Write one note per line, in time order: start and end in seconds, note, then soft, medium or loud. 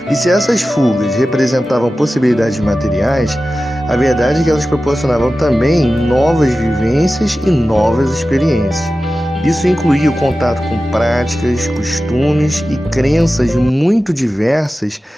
0.00 7.71 D3 medium
0.00 1.66 A3 soft
0.00 7.71 A3 medium
0.00 2.59 B3 medium
0.00 0.38 D4 soft
0.00 1.03 F#4 soft
0.06 1.67 B2 medium
0.06 0.71 D5 medium
0.06 0.71 E5 loud
0.38 1.34 D4 soft
0.70 1.34 B4 medium
0.70 2.31 B4 soft
0.70 1.98 D5 medium
1.04 3.58 F#4 soft
1.35 1.99 D4 soft
1.35 1.66 B4 medium
1.66 2.30 A3 soft
1.66 2.31 B4 medium
1.99 2.94 D4 soft
2.30 4.23 A3 soft
2.30 2.62 D5 medium
2.62 5.15 D2 medium
2.62 4.23 D3 soft
2.62 7.70 F#4 medium
2.62 3.27 D5 medium
2.62 3.23 D5 medium
2.95 3.90 D4 soft
3.26 4.87 A4 soft
3.26 3.90 C5 medium
3.26 3.88 F#5 medium
3.58 5.19 F#4 soft
3.90 4.55 D4 soft
3.90 4.21 C5 medium
3.90 4.82 F#5 medium
4.23 4.86 A3 soft
4.23 4.87 C5 medium
4.55 5.52 D4 soft
4.87 6.47 A3 soft
4.87 5.18 D5 medium
5.19 7.71 D2 medium
5.19 6.79 D3 medium
5.19 5.84 D5 medium
5.19 5.83 D5 medium
5.52 6.48 D4 soft
5.82 7.43 A4 medium
5.82 6.46 C5 medium
5.82 6.45 F#5 medium
6.16 7.76 F#4 soft
6.46 7.11 D4 soft
6.46 6.77 C5 medium
6.46 7.38 F#5 medium
6.79 7.43 A3 soft
6.79 7.43 C5 soft
7.12 7.78 D4 soft
7.43 7.75 A3 soft
7.43 7.74 D5 medium
7.73 10.26 E2 medium
7.73 12.81 E3 medium
7.73 9.70 E3 medium
7.73 12.81 D4 medium
7.73 12.81 G4 medium
7.73 8.39 B4 medium
7.73 8.39 D5 medium
8.06 9.01 D4 soft
8.38 9.98 B4 medium
8.38 9.01 B4 medium
8.38 8.70 D5 medium
8.71 10.66 E4 medium
8.71 12.18 G5 medium
9.03 9.66 D4 medium
9.03 9.33 B4 medium
9.34 9.98 G3 soft
9.34 9.98 B4 medium
9.67 10.62 D4 soft
9.98 11.58 G3 medium
9.98 10.29 D5 medium
10.30 12.81 E2 medium
10.30 11.90 E3 medium
10.30 10.94 D5 medium
10.63 11.57 D4 medium
10.93 11.55 B4 medium
10.93 12.54 B4 medium
11.27 12.86 E4 soft
11.57 12.21 D4 medium
11.57 11.87 B4 medium
11.89 12.54 G3 medium
11.89 12.53 B4 medium
12.22 12.86 D4 soft
12.53 12.86 G3 medium
12.53 12.84 D5 medium
12.84 13.70 A1 medium
12.84 13.70 A2 medium
12.84 13.70 A3 medium
12.84 13.70 G4 medium
12.84 13.70 C5 medium
12.84 13.49 D5 medium
13.18 13.70 E3 medium
13.48 13.70 G3 medium
13.48 13.70 C5 medium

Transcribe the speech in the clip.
E se essas fugas representavam possibilidades materiais, a verdade é que elas proporcionavam também novas vivências e novas experiências. Isso incluía o contato com práticas, costumes e crenças muito diversas